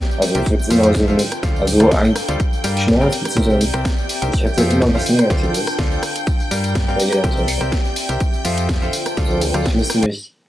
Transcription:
Already playing: C4 G4 D5 E5 G5 G6
0.11 tambourine
0.22 open hi-hat, tambourine
0.35 C2 G4 A#4 C5 E5 G5, closed hi-hat, tambourine
0.46 F4, kick, closed hi-hat, tambourine
0.59 C5, tambourine
0.70 F2 F3 F4 A4 C5 E5 F5 A5, open hi-hat, tambourine
0.83 closed hi-hat, tambourine
0.95 kick, snare, closed hi-hat, tambourine
1.08 F2 D3 F4 A4 C5 E5 F5, tambourine
1.19 D4, open hi-hat, tambourine
1.26 A4
1.32 cross-stick, closed hi-hat, tambourine
1.43 D2 D3 F4 A4 C5 D5 F5, kick, snare, closed hi-hat, tambourine
1.56 tambourine
1.60 F5
1.67 open hi-hat, tambourine
1.80 D2 D3 F4 A4 C5 D5 F5, cross-stick, closed hi-hat, tambourine
1.91 kick, snare, closed hi-hat, tambourine
2.05 tambourine
2.16 cross-stick, open hi-hat, tambourine
2.28 D2 G3 F4 A4 C5 D5 F5, closed hi-hat, tambourine
2.40 G4, kick, closed hi-hat, tambourine
2.53 tambourine
2.64 G2 G3 G4 A#4 D5 F5 G5, open hi-hat, tambourine
2.73 D5, closed hi-hat, tambourine
2.88 kick, snare, closed hi-hat, tambourine
3.01 G2 C4 G4 A#4 D5 F5 G5, tambourine
3.12 C4, open hi-hat, tambourine
3.25 cross-stick, closed hi-hat, tambourine
3.36 C2 C4 G4 A#4 C5 E5 G5, kick, closed hi-hat, tambourine
3.50 tambourine
3.61 open hi-hat, tambourine
3.67 E5
3.74 C2 C4 G4 A#4 C5 E5 G5, cross-stick, closed hi-hat, tambourine
3.85 kick, snare, closed hi-hat, tambourine
3.98 tambourine
4.09 open hi-hat, tambourine
4.22 C2 G4 A#4 C5 E5 G5, closed hi-hat, tambourine
4.33 F4, kick, closed hi-hat, tambourine
4.47 tambourine
4.57 F2 F3 F4 A4 C5 E5 F5, open hi-hat, tambourine
4.71 closed hi-hat, tambourine
4.82 kick, snare, closed hi-hat, tambourine
4.95 F2 D3 F4 A4 C5 E5 F5, tambourine
5.06 D4, open hi-hat, tambourine
5.19 cross-stick, closed hi-hat, tambourine
5.30 D2 D3 F4 A4 C5 D5 F5, kick, snare, closed hi-hat, tambourine
5.43 tambourine
5.54 open hi-hat, tambourine
5.61 F5
5.67 cross-stick, closed hi-hat, tambourine
5.79 D2 D3 F4 A4 C5 D5 F5, kick, snare, closed hi-hat, tambourine
5.92 tambourine
6.03 cross-stick, open hi-hat, tambourine
6.16 closed hi-hat, tambourine
6.27 G4, kick, closed hi-hat, tambourine
6.36 D5, tambourine
6.51 G2 G3 G4 A#4 D5 F5 G5, open hi-hat, tambourine
6.64 closed hi-hat, tambourine
6.75 kick, snare, closed hi-hat, tambourine
6.88 G2 C4 G4 A#4 D5 F5 G5, tambourine
7.00 C4, open hi-hat, tambourine
7.12 cross-stick, closed hi-hat, tambourine
7.24 C2 C4 G4 A#4 C5 E5 G5, kick, closed hi-hat, tambourine
7.37 tambourine
7.48 open hi-hat, tambourine
7.54 E5
7.61 C2 C4 G4 A#4 C5 E5 G5, cross-stick, closed hi-hat, tambourine
7.72 kick, snare, closed hi-hat, tambourine
7.85 tambourine
7.96 open hi-hat, tambourine
8.09 C2 G4 A#4 C5 E5 G5, closed hi-hat, tambourine
8.20 F4, kick, closed hi-hat, tambourine
8.29 C5
8.34 tambourine
8.45 F2 F3 F4 A4 C5 E5 F5, open hi-hat, tambourine
8.58 closed hi-hat, tambourine
8.69 kick, snare, closed hi-hat, tambourine
8.82 F2 D3 F4 A4 C5 E5 F5, tambourine
8.93 D4, open hi-hat, tambourine
9.06 cross-stick, closed hi-hat, tambourine
9.17 D2 D3 F4 A4 C5 D5 F5, kick, snare, closed hi-hat, tambourine
9.30 tambourine
9.41 open hi-hat, tambourine
9.48 F5
9.54 D2 D3 F4 A4 C5 D5 F5, cross-stick, closed hi-hat, tambourine
9.66 kick, snare, closed hi-hat, tambourine
9.79 tambourine
9.90 cross-stick, open hi-hat, tambourine
10.03 D2 G3 F4 A4 C5 D5 F5, closed hi-hat, tambourine

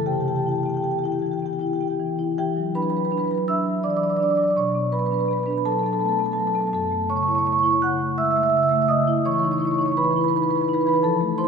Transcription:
0.06 C3 G4 G5
0.13 G4 G5
0.20 G4 G5
0.26 E3 G4 G5
0.35 G4 G5
0.43 E4 G4 G5
0.48 G4 G5
0.56 G4 G5
0.63 B3 G4 G5
0.69 G5
0.74 G4 G5
0.83 E3 G4 G5
0.91 G4 G5
0.99 G4 G5
1.04 E4 G4 G5
1.12 G4 G5
1.19 E3 G4 G5
1.26 G5
1.31 G4 G5
1.38 G4 G5
1.43 B3 G4 G5
1.53 G4 G5
1.59 E4 G4 G5
1.67 G4 G5
1.73 G4 G5
1.80 B3 G4 G5
1.88 G4 G5
2.00 E3
2.19 E4
2.38 E3 G4 G5
2.56 F#3
2.75 D4 B4 B5
2.82 B4 B5
2.90 B4 B5
2.94 F#3 B4 B5
3.05 B4 B5
3.11 D4 B4 B5
3.18 B4 B5
3.24 B4 B5
3.31 F#3 B4 B5
3.38 B5
3.48 D4 E5 E6
3.67 F#3
3.83 E3 D5 D6
3.90 D5 D6
3.97 D5 D6
4.02 F#3 D5 D6
4.10 D5 D6
4.16 D4 D5 D6
4.23 D5 D6
4.29 D5 D6
4.35 F#3 D5 D6
4.42 D5 D6
4.48 D5 D6
4.56 B2 C#5 C#6
4.75 B3
4.92 F#3 B4 B5
4.99 B4 B5
5.06 B4 B5
5.11 D4 B4 B5
5.19 B4 B5
5.25 B3 B4 B5
5.31 B4 B5
5.37 B4 B5
5.43 D4 B4 B5
5.50 B4 B5
5.58 B5
5.65 F#3 A4 A5
5.72 A4 A5
5.79 A4 A5
5.83 B3 A4 A5
5.93 A4 A5
5.99 A3 A4 A5
6.06 A4 A5
6.12 A5
6.17 B3 A4 A5
6.24 A4 A5
6.32 A4 A5
6.37 F#3 A4 A5
6.47 A4 A5
6.54 B3 A4 A5
6.60 A4 A5
6.67 A5
6.73 F#2 A4 A5
6.92 A3
7.10 C#3 C#5 C#6
7.16 C#5 C#6
7.22 C#5 C#6
7.27 E4 C#5 C#6
7.35 C#5 C#6
7.41 C#6
7.45 A3 C#5 C#6
7.52 C#5 C#6
7.59 C#5 C#6
7.63 E4 C#5 C#6
7.71 C#5 C#6
7.82 C#3 F#5 F#6
7.99 A3
8.18 G#3 E5 E6
8.24 E5 E6
8.31 E5 E6
8.36 A3 E5 E6
8.43 E5 E6
8.50 C#3 E5 E6
8.57 E5 E6
8.63 E5 E6
8.69 A3 E6
8.75 E5 E6
8.82 E5 E6
8.88 C#3 D#5 D#6
9.07 E4
9.25 E3 C#5 C#6
9.32 C#5 C#6
9.38 C#5 C#6
9.43 D#4 C#5 C#6
9.51 C#5 C#6
9.58 E4 C#5 C#6
9.65 C#5 C#6
9.71 C#5 C#6
9.78 D#4 C#5 C#6
9.86 C#5 C#6
9.92 C#6
9.97 E3 B4 B5
10.04 B4 B5
10.11 B4 B5
10.16 E4 B5
10.21 B4 B5
10.28 B4 B5
10.34 D#4 B4 B5
10.42 B4 B5
10.49 E4 B4 B5
10.55 B4 B5
10.61 B4 B5
10.68 D#4 B5
10.73 B4 B5
10.81 B4 B5
10.86 E3 B4 B5
10.93 B4 B5
11.03 F3 A4 A5
11.21 A3
11.38 E4 C5 C6
11.44 C6

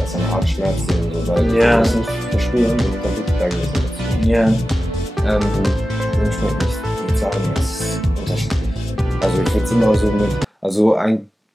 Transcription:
Already playing: E3 A3 C4 A4
0.06 closed hi-hat, cabasa
0.18 A1 A3 C4 E4 A4, open hi-hat
0.30 closed hi-hat, cabasa
0.42 E2, kick, closed hi-hat, cabasa
0.54 open hi-hat, cabasa
0.65 A1, open hi-hat, high tom
0.78 closed hi-hat, high tom, cabasa
0.90 A1, kick, snare, clap, closed hi-hat, cabasa
1.02 closed hi-hat, cabasa
1.13 A1, open hi-hat
1.25 closed hi-hat, cabasa
1.36 B1 F3 B3 D4 F4 G4 B4, kick, closed hi-hat, cabasa
1.49 closed hi-hat, cabasa
1.60 B1 A4, clap, open hi-hat
1.72 B4, closed hi-hat, high tom, cabasa
1.85 B1, kick, snare, clap, closed hi-hat, cabasa
1.96 closed hi-hat, cabasa
2.08 B1 B3 D4 F4 B4 D5, open hi-hat
2.21 closed hi-hat, cabasa
2.31 B1, kick, closed hi-hat, cabasa
2.44 closed hi-hat, cabasa
2.56 B1, open hi-hat
2.68 closed hi-hat, high tom, cabasa
2.80 B1, kick, snare, clap, closed hi-hat, cabasa
2.92 closed hi-hat, cabasa
3.03 B1, open hi-hat
3.16 closed hi-hat, cabasa
3.27 B1 B3 D4 F4 B4, kick, closed hi-hat, cabasa
3.39 closed hi-hat, cabasa
3.51 B1, clap, open hi-hat
3.63 closed hi-hat, high tom, cabasa
3.75 B1, kick, snare, clap, closed hi-hat, cabasa
3.87 closed hi-hat, cabasa
3.99 B1 B3 D4 F4 B4, open hi-hat
4.11 kick, closed hi-hat, cabasa
4.23 F1, kick, closed hi-hat, swell, cabasa
4.34 open hi-hat, cabasa
4.47 B1, open hi-hat, high tom
4.58 closed hi-hat, high tom, cabasa
4.70 F1, kick, snare, clap, closed hi-hat, cabasa
4.82 closed hi-hat, cabasa
4.94 F1, open hi-hat
5.06 closed hi-hat, cabasa
5.17 A1 E3 A3 C4 E4 G4 A4, kick, closed hi-hat, cabasa
5.29 closed hi-hat, cabasa
5.41 A1 A4, clap, open hi-hat
5.54 closed hi-hat, high tom, cabasa
5.64 A1 C5, kick, snare, clap, closed hi-hat, cabasa
5.77 closed hi-hat, cabasa
5.90 A1 A3 C4 E4 A4, open hi-hat
6.00 C5, closed hi-hat, cabasa
6.13 A1, kick, closed hi-hat, cabasa
6.25 closed hi-hat, cabasa
6.37 A1, open hi-hat
6.49 closed hi-hat, high tom, cabasa
6.60 A1 B4, kick, snare, clap, closed hi-hat, cabasa
6.74 closed hi-hat, cabasa
6.84 A1 A4, open hi-hat
6.97 closed hi-hat, cabasa
7.09 A1 A3 C4 E4 A4, kick, closed hi-hat, cabasa
7.20 closed hi-hat, cabasa
7.32 A1, clap, open hi-hat
7.44 closed hi-hat, high tom, cabasa
7.56 A1, kick, snare, clap, closed hi-hat, cabasa
7.68 closed hi-hat, cabasa
7.80 A1 A3 C4 E4 A4, open hi-hat
7.91 closed hi-hat, cabasa
8.04 E2, kick, closed hi-hat, cabasa
8.16 open hi-hat, cabasa
8.27 A1, open hi-hat, high tom
8.39 closed hi-hat, high tom, cabasa
8.51 A1, kick, snare, clap, closed hi-hat, cabasa
8.64 closed hi-hat, cabasa
8.75 A1, open hi-hat
8.87 closed hi-hat, cabasa
8.98 B1 F3 B3 D4 F4 G4 B4, kick, closed hi-hat, cabasa
9.10 closed hi-hat, cabasa
9.22 B1 A4, clap, open hi-hat
9.35 closed hi-hat, high tom, cabasa
9.46 B1 B4, kick, snare, clap, closed hi-hat, cabasa
9.59 closed hi-hat, cabasa
9.70 B1 B3 D4 F4 B4, open hi-hat
9.81 B4, closed hi-hat, cabasa
9.94 B1, kick, closed hi-hat, cabasa
10.06 closed hi-hat, cabasa
10.18 B1, open hi-hat
10.30 closed hi-hat, high tom, cabasa
10.41 A4

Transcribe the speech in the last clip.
als eine Art Schmerz sehen, so, weil ja. ich würde das nicht verspüren, wenn ich dann pünktlich da gewesen wäre zum Beispiel. Ja. Ähm, dementsprechend, ich würde sagen, es ist unterschiedlich. Also ich würde es immer so mit, also ein